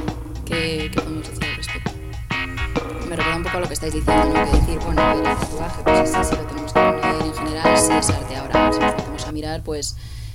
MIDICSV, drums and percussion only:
0, 0, Header, 1, 2, 480
1, 0, Start_track
1, 0, Tempo, 890208
1, 44, Time_signature, 4, 2, 24, 8
1, 5018, End_track
2, 0, Start_track
2, 0, Title_t, "Drums"
2, 43, Note_on_c, 9, 36, 109
2, 44, Note_on_c, 9, 42, 92
2, 97, Note_off_c, 9, 36, 0
2, 98, Note_off_c, 9, 42, 0
2, 190, Note_on_c, 9, 42, 49
2, 244, Note_off_c, 9, 42, 0
2, 282, Note_on_c, 9, 36, 94
2, 288, Note_on_c, 9, 46, 54
2, 336, Note_off_c, 9, 36, 0
2, 341, Note_off_c, 9, 46, 0
2, 432, Note_on_c, 9, 42, 69
2, 486, Note_off_c, 9, 42, 0
2, 522, Note_on_c, 9, 36, 93
2, 528, Note_on_c, 9, 37, 101
2, 528, Note_on_c, 9, 42, 92
2, 576, Note_off_c, 9, 36, 0
2, 582, Note_off_c, 9, 37, 0
2, 582, Note_off_c, 9, 42, 0
2, 672, Note_on_c, 9, 42, 60
2, 726, Note_off_c, 9, 42, 0
2, 764, Note_on_c, 9, 36, 106
2, 767, Note_on_c, 9, 42, 83
2, 818, Note_off_c, 9, 36, 0
2, 821, Note_off_c, 9, 42, 0
2, 910, Note_on_c, 9, 42, 58
2, 964, Note_off_c, 9, 42, 0
2, 1004, Note_on_c, 9, 36, 124
2, 1007, Note_on_c, 9, 42, 100
2, 1058, Note_off_c, 9, 36, 0
2, 1061, Note_off_c, 9, 42, 0
2, 1149, Note_on_c, 9, 42, 57
2, 1203, Note_off_c, 9, 42, 0
2, 1245, Note_on_c, 9, 36, 81
2, 1249, Note_on_c, 9, 42, 69
2, 1299, Note_off_c, 9, 36, 0
2, 1303, Note_off_c, 9, 42, 0
2, 1388, Note_on_c, 9, 42, 58
2, 1442, Note_off_c, 9, 42, 0
2, 1486, Note_on_c, 9, 36, 121
2, 1487, Note_on_c, 9, 42, 101
2, 1493, Note_on_c, 9, 37, 116
2, 1540, Note_off_c, 9, 36, 0
2, 1541, Note_off_c, 9, 42, 0
2, 1547, Note_off_c, 9, 37, 0
2, 1625, Note_on_c, 9, 42, 57
2, 1679, Note_off_c, 9, 42, 0
2, 1722, Note_on_c, 9, 36, 93
2, 1727, Note_on_c, 9, 42, 73
2, 1776, Note_off_c, 9, 36, 0
2, 1781, Note_off_c, 9, 42, 0
2, 1868, Note_on_c, 9, 42, 56
2, 1922, Note_off_c, 9, 42, 0
2, 1964, Note_on_c, 9, 36, 106
2, 1967, Note_on_c, 9, 42, 90
2, 2018, Note_off_c, 9, 36, 0
2, 2021, Note_off_c, 9, 42, 0
2, 2111, Note_on_c, 9, 42, 45
2, 2165, Note_off_c, 9, 42, 0
2, 2202, Note_on_c, 9, 36, 95
2, 2205, Note_on_c, 9, 42, 69
2, 2256, Note_off_c, 9, 36, 0
2, 2259, Note_off_c, 9, 42, 0
2, 2351, Note_on_c, 9, 42, 67
2, 2405, Note_off_c, 9, 42, 0
2, 2442, Note_on_c, 9, 36, 99
2, 2445, Note_on_c, 9, 37, 93
2, 2446, Note_on_c, 9, 42, 96
2, 2496, Note_off_c, 9, 36, 0
2, 2499, Note_off_c, 9, 37, 0
2, 2500, Note_off_c, 9, 42, 0
2, 2593, Note_on_c, 9, 42, 61
2, 2647, Note_off_c, 9, 42, 0
2, 2684, Note_on_c, 9, 36, 103
2, 2685, Note_on_c, 9, 42, 83
2, 2738, Note_off_c, 9, 36, 0
2, 2739, Note_off_c, 9, 42, 0
2, 2831, Note_on_c, 9, 42, 58
2, 2885, Note_off_c, 9, 42, 0
2, 2924, Note_on_c, 9, 36, 123
2, 2926, Note_on_c, 9, 42, 98
2, 2978, Note_off_c, 9, 36, 0
2, 2980, Note_off_c, 9, 42, 0
2, 3071, Note_on_c, 9, 42, 54
2, 3125, Note_off_c, 9, 42, 0
2, 3167, Note_on_c, 9, 36, 91
2, 3169, Note_on_c, 9, 42, 67
2, 3221, Note_off_c, 9, 36, 0
2, 3223, Note_off_c, 9, 42, 0
2, 3310, Note_on_c, 9, 42, 58
2, 3364, Note_off_c, 9, 42, 0
2, 3406, Note_on_c, 9, 42, 90
2, 3407, Note_on_c, 9, 36, 105
2, 3411, Note_on_c, 9, 37, 117
2, 3460, Note_off_c, 9, 42, 0
2, 3461, Note_off_c, 9, 36, 0
2, 3465, Note_off_c, 9, 37, 0
2, 3546, Note_on_c, 9, 42, 62
2, 3600, Note_off_c, 9, 42, 0
2, 3642, Note_on_c, 9, 36, 90
2, 3647, Note_on_c, 9, 42, 71
2, 3696, Note_off_c, 9, 36, 0
2, 3701, Note_off_c, 9, 42, 0
2, 3789, Note_on_c, 9, 42, 53
2, 3843, Note_off_c, 9, 42, 0
2, 3885, Note_on_c, 9, 36, 110
2, 3887, Note_on_c, 9, 42, 88
2, 3939, Note_off_c, 9, 36, 0
2, 3941, Note_off_c, 9, 42, 0
2, 4031, Note_on_c, 9, 42, 47
2, 4085, Note_off_c, 9, 42, 0
2, 4123, Note_on_c, 9, 36, 98
2, 4127, Note_on_c, 9, 42, 74
2, 4177, Note_off_c, 9, 36, 0
2, 4181, Note_off_c, 9, 42, 0
2, 4270, Note_on_c, 9, 42, 63
2, 4324, Note_off_c, 9, 42, 0
2, 4363, Note_on_c, 9, 36, 100
2, 4364, Note_on_c, 9, 37, 102
2, 4364, Note_on_c, 9, 42, 87
2, 4417, Note_off_c, 9, 36, 0
2, 4418, Note_off_c, 9, 37, 0
2, 4418, Note_off_c, 9, 42, 0
2, 4509, Note_on_c, 9, 42, 59
2, 4563, Note_off_c, 9, 42, 0
2, 4603, Note_on_c, 9, 42, 81
2, 4604, Note_on_c, 9, 36, 99
2, 4657, Note_off_c, 9, 42, 0
2, 4658, Note_off_c, 9, 36, 0
2, 4749, Note_on_c, 9, 42, 58
2, 4803, Note_off_c, 9, 42, 0
2, 4845, Note_on_c, 9, 36, 119
2, 4846, Note_on_c, 9, 42, 96
2, 4899, Note_off_c, 9, 36, 0
2, 4900, Note_off_c, 9, 42, 0
2, 4988, Note_on_c, 9, 42, 59
2, 5018, Note_off_c, 9, 42, 0
2, 5018, End_track
0, 0, End_of_file